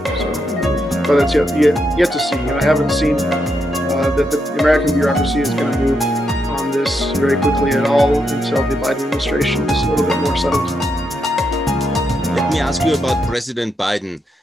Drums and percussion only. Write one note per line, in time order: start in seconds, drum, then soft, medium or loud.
0.05 kick loud
0.05 cross-stick medium
0.05 shaker soft
0.20 shaker soft
0.34 high conga medium
0.34 shaker medium
0.48 mid tom medium
0.48 shaker soft
0.63 kick loud
0.63 shaker soft
0.77 mid tom medium
0.77 shaker soft
0.91 mid tom medium
0.91 shaker medium
1.05 cross-stick medium
1.05 shaker soft
1.20 kick loud
1.20 shaker soft
1.34 shaker soft
1.48 shaker medium
1.62 shaker soft
1.76 kick loud
1.76 shaker soft
1.91 shaker soft
2.05 shaker medium
2.19 shaker soft
2.32 kick loud
2.32 cross-stick medium
2.32 shaker soft
2.47 shaker soft
2.61 mid tom medium
2.61 shaker medium
2.76 shaker soft
2.89 kick loud
2.89 shaker soft
3.04 mid tom medium
3.04 shaker soft
3.18 mid tom medium
3.18 shaker medium
3.32 cross-stick medium
3.32 shaker soft
3.46 kick loud
3.46 shaker soft
3.61 shaker soft
3.75 shaker medium
3.89 shaker soft
4.03 kick loud
4.03 shaker soft
4.18 shaker soft
4.31 shaker medium
4.46 shaker soft
4.59 kick loud
4.59 cross-stick medium
4.59 shaker soft
4.74 shaker soft
4.88 shaker medium
5.02 mid tom medium
5.02 shaker soft
5.16 kick loud
5.16 shaker soft
5.30 mid tom medium
5.30 shaker soft
5.44 mid tom medium
5.44 shaker medium
5.58 cross-stick medium
5.58 shaker soft
5.73 kick loud
5.73 shaker soft
5.87 shaker soft
6.01 shaker medium
6.15 shaker soft
6.30 kick loud
6.30 shaker soft
6.44 shaker soft
6.58 shaker medium
6.73 shaker soft
6.86 kick loud
6.86 cross-stick medium
6.86 shaker soft
7.01 shaker soft
7.14 mid tom medium
7.14 shaker medium
7.29 shaker soft
7.43 kick loud
7.43 shaker soft
7.57 mid tom medium
7.57 shaker soft
7.71 mid tom medium
7.71 shaker medium
7.85 cross-stick medium
7.85 shaker soft
7.99 kick loud
7.99 shaker soft
8.14 shaker soft
8.28 shaker medium
8.42 shaker soft
8.56 kick loud
8.56 shaker soft
8.71 shaker soft
8.84 shaker medium
8.99 shaker soft
9.12 kick loud
9.12 cross-stick medium
9.12 shaker soft
9.28 shaker soft
9.41 shaker medium
9.55 mid tom medium
9.55 shaker soft
9.69 kick loud
9.69 open hi-hat medium
9.69 shaker soft
9.83 mid tom medium
9.83 open hi-hat soft
9.83 low conga loud
9.83 shaker soft
9.97 mid tom medium
9.97 shaker medium
10.11 cross-stick medium
10.11 shaker soft
10.26 kick loud
10.26 open hi-hat medium
10.26 shaker soft
10.41 shaker soft
10.54 low conga loud
10.54 shaker medium
10.68 open hi-hat soft
10.68 high conga medium
10.68 shaker soft
10.82 kick loud
10.82 open hi-hat medium
10.82 shaker soft
10.97 shaker soft
11.11 high conga medium
11.11 shaker medium
11.25 open hi-hat soft
11.25 shaker soft
11.38 kick loud
11.38 cross-stick medium
11.38 open hi-hat medium
11.38 shaker soft
11.52 open hi-hat soft
11.52 shaker soft
11.67 mid tom medium
11.67 high conga medium
11.67 shaker medium
11.81 open hi-hat soft
11.81 shaker soft
11.95 kick loud
11.95 open hi-hat medium
11.95 shaker soft
12.09 mid tom medium
12.09 open hi-hat soft
12.09 low conga medium
12.09 shaker soft
12.23 mid tom medium
12.23 shaker medium
12.38 cross-stick medium
12.38 shaker soft
12.52 kick medium
12.52 open hi-hat medium
12.52 shaker soft
12.66 shaker soft
12.80 low conga medium
12.80 shaker medium
12.94 open hi-hat soft
12.94 high conga medium
12.94 shaker soft
13.08 kick loud
13.08 open hi-hat medium
13.08 shaker soft
13.23 low conga medium
13.23 shaker soft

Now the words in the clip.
So, but it's yet, yet, yet to see. I haven't seen uh, that the American bureaucracy is going to move on this very quickly at all until the Biden administration is a little bit more settled. Let me ask you about President Biden.